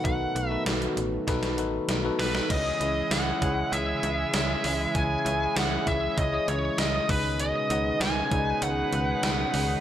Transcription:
Already playing: B2 D#3 F#3 A3 B3 D#4 F#4 A4 B4
0.04 B1 D#4 F#4 A4 B4 F#5, kick, closed hi-hat
0.35 B1, closed hi-hat
0.49 D#4 F#4 A4 B4 E5
0.66 B1, snare, closed hi-hat
0.82 closed hi-hat
0.97 A1, closed hi-hat
1.27 B1 D#4 F#4 A4 B4, kick, snare, closed hi-hat
1.43 snare, closed hi-hat
1.58 A1 D#4 F#4 A4 B4, closed hi-hat
1.88 B1, snare, closed hi-hat
2.04 D#4 F#4 A4 B4
2.19 B1 B4, snare, open hi-hat
2.35 snare
2.50 C#2 C#3 E3 G#3 C#4 E4 G#4 C#5 D#5, kick, closed hi-hat, crash
2.80 C#2 E4 G#4 C#5 D#5, closed hi-hat
3.11 C#2 F#5, snare, closed hi-hat, tambourine
3.42 C#2 E4 G#4 C#5 E5, kick, closed hi-hat
3.72 C#2 E5, closed hi-hat
4.03 C#2, closed hi-hat
4.34 C#2, snare, closed hi-hat, tambourine
4.64 C#2, open hi-hat
4.95 C#2 C#3 E4 G#4 C#5 E5 G#5, kick, closed hi-hat
5.25 C#2 E4 G#4 C#5 E5, closed hi-hat
5.56 C#2 F#5, snare, closed hi-hat, tambourine
5.86 C#2 E4 G#4 C#5 E5, kick, closed hi-hat
6.18 C#2 D#5, kick, closed hi-hat
6.32 E4 G#4 C#5 D#5
6.48 C#2 C#5, closed hi-hat
6.78 C#2 D#5, snare, closed hi-hat, tambourine
7.09 C#2 B2 C#3 D#3 D#4 G#4 B4 D#5, kick, open hi-hat
7.40 D#5, closed hi-hat
7.70 C#2 D#4 G#4 B4 F#5, closed hi-hat
8.00 C#2 G#5, snare, closed hi-hat, tambourine
8.31 C#2 D#4 G#4 B4 D5, kick, closed hi-hat
8.39 D#5
8.62 C#2 F#5, closed hi-hat
8.93 C#2, closed hi-hat
9.23 C#2, snare, closed hi-hat, tambourine
9.54 C#2 C#3, open hi-hat

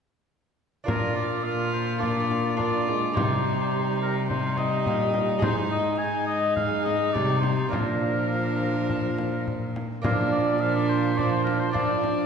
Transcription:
0.84 D4 F4 A#4
0.88 A#2 A#3 F4, frame drum
1.16 D5
1.44 A#3 F4 F5
1.73 C5
1.98 D4 F4 A#4 D5
2.03 A#3, frame drum
2.31 frame drum
2.56 A#3 D4 F4 A#4 D5, frame drum
2.89 G#3, frame drum
3.13 C3 G3 D#4 G4 C5, frame drum
4.02 A#4
4.29 G3 D#4 C5, frame drum
4.57 D#5, frame drum
4.86 A#2, frame drum
5.14 frame drum
5.39 G#2 D#4 G#4, frame drum
5.43 G#2 G#3 D#4 C5
5.71 D#5
5.98 G#3 D#4 G#5
6.26 D#5
6.56 F5, frame drum
6.84 D#5, frame drum
7.13 C3 G3 D5, frame drum
7.41 C5, frame drum
7.69 F3 A#3 D4 F4 A#4
7.73 A#2 D4, frame drum
8.90 frame drum
9.19 frame drum
9.47 frame drum
9.76 frame drum
10.02 A#2 F3 A#3 D4 F4 A#4, frame drum
10.06 A#2
10.33 D5
10.61 F3 D4 F5
10.76 D5
10.89 C5
11.17 F3 D4 D5, frame drum
11.31 C5
11.44 A#4, frame drum
11.59 C5
11.71 A#3 D4 F4 D5
11.75 F3, frame drum
12.04 frame drum

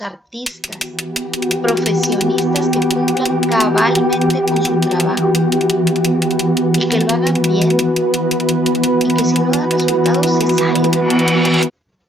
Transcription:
0.46 E3 B3 F#4 G4, closed hi-hat
0.64 closed hi-hat
0.73 closed hi-hat
0.81 closed hi-hat
0.99 closed hi-hat
1.16 closed hi-hat
1.33 closed hi-hat
1.42 closed hi-hat
1.51 closed hi-hat
1.68 closed hi-hat
1.77 closed hi-hat
1.86 closed hi-hat
2.03 closed hi-hat
2.12 closed hi-hat
2.21 closed hi-hat
2.38 closed hi-hat
2.56 closed hi-hat
2.73 closed hi-hat
2.82 closed hi-hat
2.91 closed hi-hat
3.08 closed hi-hat
3.17 closed hi-hat
3.25 closed hi-hat
3.43 closed hi-hat
3.52 closed hi-hat
3.60 closed hi-hat
3.78 closed hi-hat
3.95 closed hi-hat
4.13 closed hi-hat
4.21 closed hi-hat
4.30 closed hi-hat
4.48 closed hi-hat
4.56 closed hi-hat
4.65 closed hi-hat
4.82 closed hi-hat
4.91 closed hi-hat
5.00 closed hi-hat
5.17 closed hi-hat
5.35 closed hi-hat
5.52 closed hi-hat
5.61 closed hi-hat
5.70 closed hi-hat
5.87 closed hi-hat
5.96 closed hi-hat
6.04 B4, closed hi-hat
6.22 closed hi-hat
6.31 closed hi-hat
6.39 closed hi-hat
6.57 closed hi-hat
6.74 closed hi-hat
6.92 closed hi-hat
7.01 closed hi-hat
7.09 closed hi-hat
7.27 closed hi-hat
7.35 closed hi-hat
7.44 closed hi-hat
7.62 closed hi-hat
7.70 closed hi-hat
7.79 closed hi-hat
7.96 closed hi-hat
8.14 closed hi-hat
8.31 closed hi-hat
8.40 closed hi-hat
8.49 closed hi-hat
8.66 closed hi-hat
8.75 closed hi-hat
8.84 closed hi-hat
9.01 closed hi-hat
9.10 closed hi-hat
9.18 closed hi-hat
9.36 closed hi-hat
9.53 closed hi-hat
9.71 closed hi-hat
9.80 closed hi-hat
9.88 closed hi-hat
10.06 closed hi-hat
10.14 closed hi-hat
10.23 closed hi-hat
10.41 closed hi-hat
10.49 closed hi-hat
10.58 closed hi-hat
10.75 closed hi-hat
10.84 closed hi-hat
10.93 closed hi-hat, reverse cymbal
11.10 closed hi-hat
11.19 closed hi-hat
11.28 closed hi-hat
11.45 closed hi-hat
11.54 closed hi-hat
11.63 G4, closed hi-hat

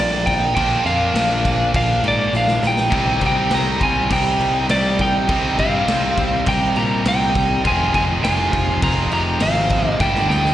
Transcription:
Already playing: A#1 A#2 F3 A#3 D5
0.25 D#4 G5, kick, crash
0.55 A#1 A#2 F3 D4 G5, kick, crash
0.59 A#3
0.84 F2 D4 F5, crash
1.14 A#1, snare, crash
1.45 kick, crash
1.74 A#1 D4 F5, kick, crash
2.03 G#2 A#3, crash
2.08 D5
2.33 A#1 D4 F5, snare
2.48 snare
2.63 A#1 D#4, snare
2.67 G5
2.77 snare
2.91 C2 C3 G3 C4 D#4 G4, kick, crash
3.21 C2 D#4, kick, crash
3.26 G5
3.51 C2 G4, snare, crash
3.55 A#5
3.81 C2 F4 G#5, kick, crash
4.09 C2 C3 G3 C4 D#4 G4 G5, kick, crash
4.40 C2, crash
4.69 C2 G3 D5, snare, crash
4.99 D#4 G5, kick, crash
5.27 C2 C3 G3 C4 D#4 G4, kick, crash
5.58 G2 C4 F5, kick, crash
5.88 C2, snare, crash
6.17 kick, crash
6.45 C2 C3 G3 C4 D#4 G4 G5, kick, crash
6.76 A#2 G4 A#5, crash
7.05 C2 D#4 G5, snare, crash
7.35 C2, kick, crash
7.63 F1 F2 C3 F3 G#3 C4 F4 G#4 G#5, kick, crash
7.94 F1 F4 G#5, kick, crash
8.23 F1 F4 G#5, snare, crash
8.53 F1, kick, crash
8.80 F1 F2 C3 F3 G#3 C4 F4 A#5, kick, crash
8.85 G#4
9.12 F1 G4 A#5, crash
9.40 G#1 C4 F5, snare, crash
9.70 kick, crash
9.84 A#3 D#5
9.99 G1 G2 D3 G3 A#3 D4 G4 G5, kick, snare
10.15 snare
10.29 D2 D#4 G5, snare
10.45 snare

